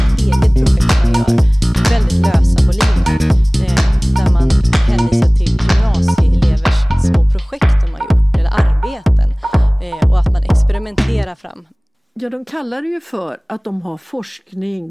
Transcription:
0.00 0.14 C2 loud
0.09 cabasa soft
0.18 0.50 C2 medium
0.18 open hi-hat medium
0.32 cabasa medium
0.32 high woodblock medium
0.42 kick loud
0.42 cabasa medium
0.56 0.64 C3 medium
0.56 cabasa soft
0.66 0.76 C2 loud
0.66 kick medium
0.66 open hi-hat loud
0.80 0.88 A#1 medium
0.80 cabasa medium
0.90 kick loud
0.90 clap loud
0.90 cabasa medium
1.04 1.21 A#2 medium
1.04 cabasa soft
1.14 open hi-hat medium
1.14 high woodblock medium
1.28 1.35 A#2 loud
1.28 cabasa medium
1.38 kick loud
1.38 cabasa medium
1.52 muted fingered electric bass stroke soft
1.52 cabasa soft
1.62 1.72 A#1 loud
1.62 open hi-hat loud
1.75 2.06 A#1 loud
1.75 clap soft
1.75 cabasa medium
1.86 kick loud
1.86 clap loud
1.86 cabasa medium
2.01 cabasa soft
2.10 2.29 F2 medium
2.10 open hi-hat medium
2.24 cabasa medium
2.24 high woodblock medium
2.34 2.53 F2 medium
2.34 kick loud
2.34 cabasa medium
2.48 cabasa soft
2.58 2.68 C2 loud
2.58 kick medium
2.58 open hi-hat loud
2.72 cabasa medium
2.81 kick loud
2.81 clap loud
2.81 cabasa medium
2.96 3.04 F2 loud
2.96 cabasa soft
3.06 3.16 D#2 loud
3.06 open hi-hat medium
3.06 high woodblock medium
3.20 3.28 D#2 loud
3.20 cabasa medium
3.30 kick loud
3.30 cabasa medium
3.45 cabasa soft
3.54 3.64 C2 loud
3.54 open hi-hat loud
3.67 3.98 C2 loud
3.67 cabasa medium
3.78 kick loud
3.78 clap loud
3.78 cabasa medium
3.93 cabasa soft
4.02 4.34 C2 medium
4.02 open hi-hat medium
4.16 cabasa medium
4.16 high woodblock medium
4.26 kick loud
4.26 cabasa medium
4.40 4.48 C3 medium
4.40 cabasa soft
4.50 4.60 C2 loud
4.50 kick medium
4.50 open hi-hat loud
4.64 4.72 A#1 medium
4.64 cabasa medium
4.74 kick loud
4.74 clap loud
4.74 cabasa medium
4.88 5.05 A#2 medium
4.88 cabasa soft
4.99 open hi-hat medium
4.99 high woodblock medium
5.12 5.20 A#2 loud
5.12 cabasa medium
5.22 kick loud
5.22 cabasa medium
5.36 muted fingered electric bass stroke soft
5.36 cabasa soft
5.46 5.56 A#1 loud
5.46 open hi-hat loud
5.60 5.90 A#1 loud
5.60 clap soft
5.60 cabasa medium
5.70 kick loud
5.70 clap loud
5.70 cabasa medium
5.85 cabasa soft
5.94 6.13 F2 medium
5.94 open hi-hat loud
6.08 cabasa medium
6.08 high woodblock medium
6.18 6.37 F2 medium
6.18 kick loud
6.18 cabasa medium
6.33 cabasa soft
6.42 6.52 C2 loud
6.42 kick medium
6.42 open hi-hat loud
6.57 cabasa medium
6.66 kick loud
6.66 clap loud
6.66 cabasa medium
6.81 cabasa soft
6.90 7.00 F1 loud
6.90 open hi-hat loud
6.90 high woodblock medium
7.04 7.12 F2 loud
7.04 cabasa medium
7.14 kick loud
7.14 cabasa medium
7.29 cabasa soft
7.39 open hi-hat loud
7.53 cabasa medium
7.62 kick loud
7.62 clap loud
7.62 cabasa medium
7.77 cabasa soft
7.87 open hi-hat loud
8.00 cabasa medium
8.00 high woodblock medium
8.10 kick loud
8.10 cabasa medium
8.25 cabasa soft
8.34 kick medium
8.34 open hi-hat loud
8.49 cabasa medium
8.58 kick loud
8.58 clap loud
8.73 cabasa soft
8.83 open hi-hat loud
8.83 high woodblock medium
8.97 cabasa medium
9.06 kick loud
9.06 cabasa medium
9.21 cabasa soft
9.31 open hi-hat loud
9.44 clap soft
9.44 cabasa medium
9.44 high woodblock medium
9.54 kick loud
9.54 clap loud
9.69 cabasa soft
9.78 open hi-hat loud
9.92 cabasa medium
9.92 high woodblock medium
10.02 kick loud
10.17 cabasa soft
10.26 kick medium
10.26 open hi-hat loud
10.41 cabasa medium
10.50 kick loud
10.50 clap loud
10.65 cabasa soft
10.74 open hi-hat medium
10.74 high woodblock medium
10.89 cabasa medium
10.98 11.21 C2 medium
10.98 snare loud

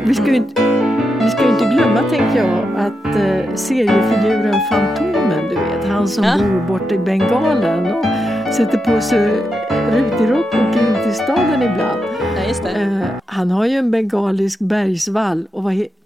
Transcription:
0.00 0.34 D#4 medium
0.00 0.14 G#4 medium
0.16 0.38 E3 medium
0.16 0.39 G#3 soft
0.16 0.39 C#4 medium
0.56 0.90 A2 medium
0.56 0.80 C#4 medium
0.56 0.79 E4 medium
0.56 0.77 B4 loud
0.80 1.19 C#4 medium
0.80 1.19 E4 medium
0.80 1.15 A4 medium
0.98 1.31 B2 medium
0.98 1.32 D4 medium
1.20 1.36 E5 medium
1.37 1.71 C#3 medium
1.37 1.61 E4 medium
1.37 1.61 A4 medium
1.37 1.58 C#5 loud
1.61 1.76 E5 medium
1.78 2.12 B2 medium
1.78 2.13 D4 medium
1.78 2.02 E4 medium
1.78 2.02 A4 medium
1.78 1.99 C#5 medium
2.02 2.18 B4 medium
2.18 2.55 A1 medium
2.18 2.55 A2 medium
2.18 2.62 C#4 medium
2.18 3.65 E4 medium
2.18 3.46 A4 medium
2.62 2.85 G3 soft
2.62 2.86 A3 soft
2.62 2.86 C#4 soft
3.04 3.40 D2 medium
3.04 3.40 D3 medium
3.47 3.69 F#3 soft
3.47 3.70 A3 soft
3.47 3.70 D4 soft
3.87 4.23 A1 medium
3.87 4.23 A2 medium
3.87 4.11 A4 medium
3.87 4.11 C#5 medium
3.87 4.08 F#5 loud
4.11 4.26 E5 medium
4.30 4.53 A3 soft
4.30 4.53 C#4 soft
4.30 4.50 F#5 medium
4.53 4.68 G#5 medium
4.71 5.07 D2 medium
4.71 5.06 D3 medium
4.71 4.94 A4 medium
4.71 4.94 D5 medium
4.71 4.92 F#5 loud
4.95 5.10 E5 medium
5.14 5.37 F#3 soft
5.14 5.37 A3 soft
5.14 5.37 D4 medium
5.14 5.36 F#4 medium
5.14 5.36 A4 medium
5.14 5.34 D5 medium
5.37 5.52 C#5 medium
5.56 5.90 E1 medium
5.56 5.90 E2 medium
5.56 6.76 E4 soft
5.56 6.76 G#4 soft
5.56 6.61 B4 medium
5.97 6.19 E3 soft
5.97 6.20 G#3 soft
5.97 6.20 B3 soft
6.39 6.73 B1 medium
6.39 6.73 B2 medium
6.79 7.02 E3 soft
6.79 7.02 G#3 soft
6.79 7.02 B3 soft
7.20 7.55 A1 medium
7.20 7.56 A2 medium
7.20 7.43 A4 medium
7.20 7.40 C#5 medium
7.44 7.61 B4 medium
7.44 7.59 D5 medium
7.62 7.85 E3 soft
7.62 7.85 A3 soft
7.62 7.85 C#4 soft
7.62 7.84 C#5 medium
7.62 7.82 E5 medium
7.85 8.02 D5 soft
7.85 8.00 F#5 medium
8.03 8.39 A1 medium
8.03 8.39 A2 medium
8.03 8.25 E5 medium
8.03 8.24 G5 medium
8.26 8.44 C#5 soft
8.26 8.41 E5 medium
8.45 8.68 E3 soft
8.45 8.68 A3 soft
8.45 8.69 C#4 soft
8.45 8.68 D5 medium
8.45 8.66 F#5 medium
8.68 8.86 C#5 soft
8.68 8.84 E5 medium
8.86 9.22 D2 medium
8.86 9.22 D3 medium
8.86 9.09 D5 medium
8.86 9.07 F#5 medium
9.09 9.25 D5 medium
9.09 9.25 F#5 medium
9.27 9.51 F#3 soft
9.27 9.51 A3 soft
9.27 9.51 D4 soft
9.27 9.51 B4 medium
9.27 9.48 D5 medium
9.51 9.69 C#5 medium
9.51 9.67 F5 medium
9.70 10.05 D2 medium
9.70 10.05 D3 medium
9.70 9.93 C#5 medium
9.70 9.90 E5 medium
9.93 10.10 B4 medium
9.93 10.08 D5 medium
10.12 10.35 F3 soft
10.12 10.35 A3 soft
10.12 10.35 D4 soft
10.12 10.34 F4 medium
10.12 10.32 B4 medium
10.35 10.51 A4 soft
10.35 10.50 C#5 medium
10.52 10.88 A1 medium
10.52 10.88 A2 medium
10.52 10.76 A4 medium
10.52 10.73 C#5 medium
10.76 10.94 B4 medium
10.76 10.92 D5 medium
10.94 11.18 A3 soft
10.94 11.18 E4 soft
10.94 11.18 C#5 medium
10.94 11.15 E5 medium
11.19 11.36 D5 medium
11.19 11.34 F#5 medium
11.36 11.72 B1 medium
11.36 11.72 B2 medium
11.36 11.59 E5 medium
11.36 11.57 G#5 medium
11.61 11.77 D#5 medium
11.61 11.76 F#5 medium
11.78 12.01 F#3 soft
11.78 12.02 A3 soft
11.78 12.02 D#4 soft
11.78 12.01 B4 medium
11.78 11.99 D#5 medium
12.02 12.13 A4 soft
12.02 12.12 C#5 medium
12.14 12.20 A#4 medium
12.20 12.55 E1 medium
12.20 12.56 E2 medium
12.20 13.20 G#4 medium
12.20 13.11 B4 medium
12.62 12.85 E3 soft
12.62 12.85 G#3 soft
12.62 12.85 E4 soft
13.02 13.20 B1 medium
13.02 13.20 B2 medium

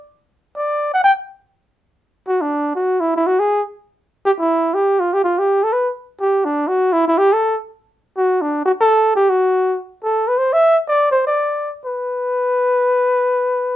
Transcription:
0.56 0.91 D5 medium
0.94 1.02 F#5 loud
1.04 1.12 G5 loud
2.28 2.43 F#4 medium
2.41 2.75 D4 medium
2.75 3.02 F#4 medium
3.00 3.14 E4 medium
3.16 3.28 E4 medium
3.27 3.41 F#4 medium
3.40 3.63 G#4 medium
4.26 4.31 G4 medium
4.39 4.76 E4 medium
4.74 5.02 G4 medium
5.00 5.15 F4 medium
5.14 5.22 G4 medium
5.24 5.40 F4 medium
5.39 5.65 G4 medium
5.64 5.74 A4 medium
5.73 5.91 B4 medium
6.21 6.46 G4 medium
6.45 6.69 D4 medium
6.68 6.94 F#4 medium
6.93 7.07 E4 loud
7.08 7.20 E4 medium
7.18 7.34 G4 loud
7.33 7.57 A4 medium
8.17 8.43 F#4 medium
8.42 8.65 D4 medium
8.65 8.72 F#4 medium
8.81 9.12 A4 loud
9.16 9.31 G4 medium
9.30 9.78 F#4 medium
10.03 10.29 A4 medium
10.28 10.39 B4 medium
10.38 10.54 C5 medium
10.53 10.77 E5 loud
10.88 11.10 D5 loud
11.11 11.24 C5 medium
11.27 11.72 D5 medium
11.86 13.76 B4 medium

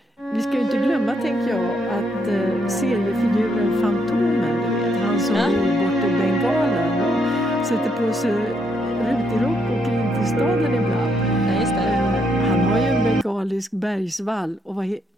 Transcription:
0.18 7.89 A#1 medium
0.18 13.21 A#3 medium
0.18 10.73 A#3 medium
0.18 1.20 C#4 medium
0.18 13.21 F4 medium
0.48 7.95 C#4 medium
0.58 10.18 F4 medium
0.68 2.60 C5 soft
1.19 2.18 A#3 medium
1.64 13.21 C5 medium
2.16 3.17 G3 medium
2.65 11.04 F5 medium
3.15 4.09 G#3 medium
4.12 5.08 A#3 medium
5.07 6.99 C#4 medium
6.49 8.38 D#5 soft
6.98 7.94 D#4 medium
7.94 13.21 A#1 medium
7.94 13.21 G3 medium
7.94 13.21 G5 medium
8.64 13.21 C4 medium
9.05 13.21 D#4 medium
10.37 12.28 A#4 medium
10.80 13.21 D#5 medium

